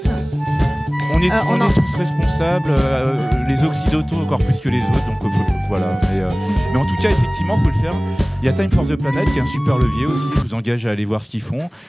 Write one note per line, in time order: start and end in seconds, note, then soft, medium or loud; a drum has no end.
0.04 0.26 D2 loud
0.04 0.22 A4 medium
0.04 0.19 C#5 medium
0.04 0.18 F#5 medium
0.04 kick loud
0.04 crash loud
0.19 muted clean electric guitar stroke soft
0.32 0.43 D3 loud
0.32 muted clean electric guitar stroke soft
0.32 closed hi-hat medium
0.39 0.86 A5 loud
0.47 0.57 D3 medium
0.47 0.58 A4 medium
0.47 0.58 C#5 medium
0.47 0.59 A5 medium
0.47 closed hi-hat medium
0.59 0.81 D2 medium
0.59 0.80 A4 medium
0.59 0.73 C#5 medium
0.59 0.72 F#5 medium
0.59 kick loud
0.59 snare loud
0.59 clap medium
0.73 muted clean electric guitar stroke soft
0.73 snare soft
0.73 closed hi-hat soft
0.86 1.08 D3 loud
0.86 muted clean electric guitar stroke soft
0.86 closed hi-hat medium
0.91 1.99 B5 loud
1.00 1.12 A4 soft
1.00 1.12 C#5 medium
1.00 1.13 F#5 medium
1.00 closed hi-hat soft
1.13 1.35 D2 medium
1.13 muted clean electric guitar stroke soft
1.13 kick loud
1.13 closed hi-hat medium
1.28 muted clean electric guitar stroke medium
1.28 closed hi-hat soft
1.39 1.71 D3 medium
1.39 1.55 A4 medium
1.39 1.54 C#5 medium
1.39 1.54 F#5 medium
1.39 closed hi-hat medium
1.55 1.66 A4 soft
1.55 1.66 C#5 medium
1.55 1.67 F#5 medium
1.55 closed hi-hat soft
1.67 1.90 D2 loud
1.67 muted clean electric guitar stroke soft
1.67 kick loud
1.67 snare loud
1.67 clap loud
1.82 muted clean electric guitar stroke soft
1.82 closed hi-hat soft
1.94 2.25 D3 loud
1.94 2.12 A4 medium
1.94 2.08 C#5 medium
1.94 2.07 F#5 medium
1.94 2.78 A5 medium
1.94 open hi-hat medium
2.08 muted clean electric guitar stroke soft
2.08 closed hi-hat medium
2.21 2.44 D2 medium
2.21 2.39 A4 medium
2.21 2.36 C#5 medium
2.21 2.35 F#5 loud
2.21 kick loud
2.21 closed hi-hat loud
2.36 muted clean electric guitar stroke soft
2.36 closed hi-hat soft
2.50 2.61 D3 loud
2.50 muted clean electric guitar stroke soft
2.50 closed hi-hat medium
2.64 2.74 D3 medium
2.64 2.76 A4 medium
2.64 2.77 C#5 medium
2.64 2.76 A5 medium
2.64 closed hi-hat medium
2.77 2.98 D2 loud
2.77 2.94 A4 medium
2.77 2.91 C#5 medium
2.77 2.91 F#5 medium
2.77 3.04 F#5 medium
2.77 kick loud
2.77 snare loud
2.77 clap medium
2.92 muted clean electric guitar stroke soft
3.04 3.25 D3 loud
3.04 4.10 F#5 medium
3.04 muted clean electric guitar stroke soft
3.04 closed hi-hat medium
3.18 3.31 A4 soft
3.18 3.31 C#5 medium
3.18 3.31 F#5 medium
3.18 closed hi-hat soft
3.32 3.52 D2 loud
3.32 muted clean electric guitar stroke soft
3.32 kick loud
3.32 closed hi-hat medium
3.46 muted clean electric guitar stroke medium
3.46 closed hi-hat soft
3.58 3.80 D3 loud
3.58 3.74 A4 medium
3.58 3.73 C#5 medium
3.58 3.72 F#5 loud
3.58 closed hi-hat medium
3.73 3.85 A4 soft
3.73 3.86 C#5 medium
3.73 3.85 F#5 medium
3.73 closed hi-hat soft
3.86 4.06 D2 loud
3.86 muted clean electric guitar stroke soft
3.86 kick loud
3.86 snare loud
3.86 clap medium
4.01 muted clean electric guitar stroke soft
4.01 closed hi-hat soft
4.12 4.54 G2 loud
4.12 4.29 A4 medium
4.12 4.27 B4 medium
4.12 4.25 F#5 loud
4.12 open hi-hat medium
4.27 muted clean electric guitar stroke soft
4.27 closed hi-hat soft
4.39 4.57 A4 medium
4.39 4.53 B4 medium
4.39 4.53 F#5 medium
4.39 kick loud
4.39 closed hi-hat loud
4.54 muted clean electric guitar stroke soft
4.67 4.78 G2 loud
4.67 5.18 A5 medium
4.67 muted clean electric guitar stroke soft
4.67 closed hi-hat medium
4.81 4.91 G2 loud
4.81 4.91 A4 soft
4.81 4.92 B4 medium
4.81 4.93 G5 medium
4.81 closed hi-hat medium
4.92 5.15 G1 loud
4.92 5.10 A4 medium
4.92 5.07 B4 medium
4.92 5.07 F#5 loud
4.92 kick loud
4.92 snare loud
4.92 clap medium
5.08 muted clean electric guitar stroke soft
5.08 snare soft
5.08 closed hi-hat soft
5.21 5.42 G2 loud
5.21 5.52 A5 medium
5.21 muted clean electric guitar stroke soft
5.21 closed hi-hat medium
5.36 5.47 A4 medium
5.36 5.48 B4 medium
5.36 5.48 F#5 medium
5.36 closed hi-hat soft
5.48 5.69 G1 loud
5.48 5.70 G5 medium
5.48 muted clean electric guitar stroke medium
5.48 kick loud
5.48 closed hi-hat medium
5.64 muted clean electric guitar stroke soft
5.70 5.79 G5 medium
5.76 5.96 G2 loud
5.76 5.90 A4 loud
5.76 5.90 B4 medium
5.76 5.89 F#5 medium
5.76 6.34 F#5 medium
5.76 closed hi-hat medium
5.89 6.01 A4 soft
5.89 6.02 B4 medium
5.89 6.02 F#5 medium
5.89 closed hi-hat soft
6.02 6.32 G1 loud
6.02 kick loud
6.02 snare loud
6.02 clap medium
6.17 muted clean electric guitar stroke soft
6.30 6.51 G2 loud
6.30 6.47 A4 loud
6.30 6.43 B4 loud
6.30 6.42 F#5 loud
6.30 8.48 A#5 loud
6.30 open hi-hat medium
6.43 muted clean electric guitar stroke soft
6.43 closed hi-hat soft
6.56 6.77 F#1 medium
6.56 6.77 G4 medium
6.56 6.70 A#4 medium
6.56 6.69 E5 medium
6.56 kick loud
6.56 closed hi-hat loud
6.70 muted clean electric guitar stroke soft
6.83 6.95 F#2 loud
6.83 muted clean electric guitar stroke soft
6.83 closed hi-hat medium
6.97 7.08 F#2 loud
6.97 7.09 G4 medium
6.97 7.10 A#4 medium
6.97 7.10 F#5 medium
6.97 closed hi-hat soft
7.10 7.31 F#1 medium
7.10 7.28 G4 medium
7.10 7.25 A#4 loud
7.10 7.23 E5 loud
7.10 kick loud
7.10 snare loud
7.10 clap medium
7.25 muted clean electric guitar stroke soft
7.25 closed hi-hat soft
7.37 7.59 F#2 loud
7.37 muted clean electric guitar stroke soft
7.37 closed hi-hat medium
7.52 7.63 G4 medium
7.52 7.64 A#4 medium
7.52 7.64 E5 medium
7.52 closed hi-hat soft
7.65 7.86 F#1 medium
7.65 muted clean electric guitar stroke soft
7.65 kick loud
7.65 closed hi-hat medium
7.79 muted clean electric guitar stroke soft
7.91 8.13 F#2 medium
7.91 8.06 G4 medium
7.91 8.05 A#4 medium
7.91 8.05 E5 loud
7.91 closed hi-hat medium
8.06 8.17 G4 medium
8.06 8.17 A#4 medium
8.06 8.17 E5 medium
8.06 closed hi-hat soft
8.18 8.40 F#1 loud
8.18 muted clean electric guitar stroke soft
8.18 kick loud
8.18 snare loud
8.18 clap medium
8.32 muted clean electric guitar stroke soft
8.45 8.67 F#2 loud
8.45 8.63 G4 medium
8.45 8.60 A#4 medium
8.45 8.59 E5 medium
8.45 open hi-hat medium
8.60 muted clean electric guitar stroke soft
8.60 closed hi-hat soft
8.72 8.94 D2 loud
8.72 8.93 C#4 medium
8.72 8.87 F#4 medium
8.72 8.86 A4 medium
8.72 kick loud
8.72 closed hi-hat medium
8.87 muted clean electric guitar stroke soft
9.00 9.11 D3 loud
9.00 9.58 B5 loud
9.00 muted clean electric guitar stroke soft
9.00 closed hi-hat medium
9.13 9.24 D3 loud
9.13 9.25 C#4 soft
9.13 9.26 F#4 medium
9.13 9.26 B4 medium
9.13 closed hi-hat medium
9.26 9.48 D2 loud
9.26 9.44 C#4 medium
9.26 9.41 F#4 loud
9.26 9.40 A4 medium
9.26 kick loud
9.26 snare loud
9.26 clap loud
9.41 muted clean electric guitar stroke soft
9.53 9.75 D3 loud
9.53 10.11 C#6 loud
9.53 muted clean electric guitar stroke soft
9.53 closed hi-hat medium
9.68 9.80 C#4 medium
9.68 9.80 F#4 medium
9.68 9.80 A4 medium
9.68 closed hi-hat soft
9.81 10.02 D2 medium
9.81 muted clean electric guitar stroke soft
9.81 kick loud
9.81 closed hi-hat medium
9.94 muted clean electric guitar stroke medium
10.07 10.37 D3 medium
10.07 10.21 C#4 medium
10.07 10.21 F#4 medium
10.07 10.20 A4 medium
10.07 10.43 D6 loud
10.07 closed hi-hat medium
10.21 10.33 C#4 soft
10.21 10.33 F#4 medium
10.21 10.34 A4 medium
10.21 closed hi-hat medium
10.34 10.43 D2 loud
10.34 muted clean electric guitar stroke soft
10.34 kick loud
10.34 snare loud
10.34 clap loud